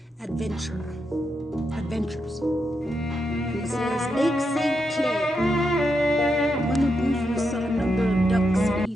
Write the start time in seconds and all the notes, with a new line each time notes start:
0.29 D#2
0.71 F#3
1.11 D#4 A#4
1.53 D#2
1.96 G#3
2.41 D#4 B4
2.86 D#2 A#3
3.30 A#2
3.72 B3 A#4
4.14 C#4 D#5
4.56 D#4 F#5
4.97 D#5
5.38 D2 F4
5.78 D4 F4
6.18 A#4 F5
6.57 D#2 A#3
6.98 F#4
7.37 A#4 D#5
7.77 B1 F#3
8.17 F#2
8.56 G#3 B4